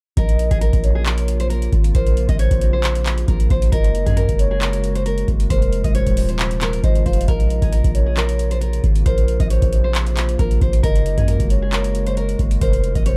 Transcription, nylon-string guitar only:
0.17 0.49 A#4 loud
0.51 0.61 G#4 medium
0.61 0.93 A#4 medium
0.95 1.05 G#4 medium
1.06 1.38 A#4 medium
1.40 1.49 C5 medium
1.50 1.71 A#4 medium
1.95 2.27 C5 loud
2.29 2.39 D#5 loud
2.39 2.71 C#5 medium
2.73 3.25 C5 medium
3.28 3.49 A#4 medium
3.51 3.71 C5 medium
3.72 4.04 A#4 loud
4.06 4.16 G#4 medium
4.17 4.49 A#4 medium
4.51 4.61 G#4 medium
4.61 4.93 A#4 medium
4.95 5.05 C5 medium
5.06 5.27 A#4 medium
5.50 5.82 C5 loud
5.84 5.94 D#5 medium
5.95 6.27 C#5 medium
6.29 6.39 C5 medium
6.62 6.83 A#4 medium
6.84 7.05 C5 medium
7.06 7.27 C5 medium
7.28 7.60 A#4 loud
7.62 7.72 G#4 medium
7.72 8.04 A#4 medium
8.06 8.16 G#4 medium
8.17 8.49 A#4 medium
8.51 8.61 C5 medium
8.61 8.82 A#4 medium
9.06 9.38 C5 loud
9.40 9.50 D#5 loud
9.50 9.82 C#5 medium
9.84 10.36 C5 medium
10.39 10.60 A#4 medium
10.62 10.82 C5 medium
10.83 11.15 A#4 loud
11.17 11.27 G#4 medium
11.28 11.60 A#4 medium
11.62 11.72 G#4 medium
11.72 12.04 A#4 medium
12.07 12.16 C5 medium
12.17 12.38 A#4 medium
12.61 12.93 C5 loud
12.95 13.05 D#5 medium
13.06 13.16 C#5 medium

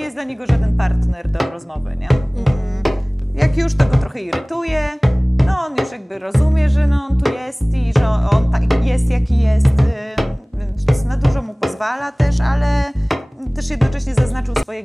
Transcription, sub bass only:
0.49 1.11 A#1 loud
1.23 1.35 G#1 medium
1.75 2.05 F1 medium
2.11 2.41 F#1 loud
2.47 3.38 F#1 loud
3.42 4.04 G#1 medium
4.67 4.85 F#1 medium
5.03 5.53 B1 loud
6.35 6.96 C#2 medium
7.09 7.21 B1 medium
7.60 7.90 A1 medium
7.96 8.27 A#1 loud
8.32 9.24 A#1 loud
9.28 9.90 C#2 medium
10.16 10.34 D#1 loud
10.52 10.71 F#1 loud
10.75 10.87 G1 medium
10.89 11.38 G#1 loud
12.20 12.81 A#1 medium
12.94 13.06 G#1 medium
13.45 13.76 F1 medium
13.81 14.12 F#1 loud
14.17 14.63 F#1 loud

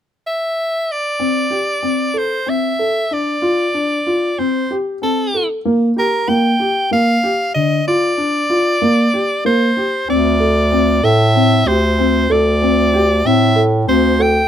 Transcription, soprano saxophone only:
0.27 0.93 E5 medium
0.92 2.20 D5 medium
2.18 2.51 C5 medium
2.49 3.15 E5 medium
3.13 4.40 D5 medium
4.39 4.75 C5 medium
5.03 5.47 A4 soft
5.99 6.30 A#4 medium
6.29 6.92 G5 medium
6.93 7.52 F5 medium
7.54 7.84 D#5 medium
7.88 9.42 D5 medium
9.46 10.05 C5 medium
10.10 11.06 D5 medium
11.05 11.69 E5 medium
11.68 12.33 C5 medium
12.32 13.28 D5 medium
13.26 13.62 E5 medium
13.89 14.23 C5 medium
14.22 14.47 G5 medium

